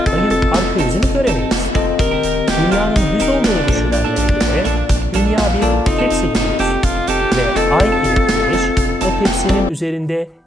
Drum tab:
HH |x-x-x-xxx-x-x-x-|x-x-x-x-x-x-x-x-|x-x-x-x-x-x-x-x-|x-x-x-x-x-x-x-x-|
SD |----o-------o---|----o-------o---|----o-------o---|----o-------o---|
BD |o--o----o-----o-|o-------o-----o-|---o----o-------|o-------o-------|

HH |x-x-x-x-x-x-x-x-|
SD |----o-------o---|
BD |o--o----o-----o-|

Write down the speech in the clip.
ayın arka yüzünü göremeyiz. Dünyanın düz olduğunu düşünenlere göre dünya bir tepsi gibidir ve ay ile güneş o tepsinin üzerinde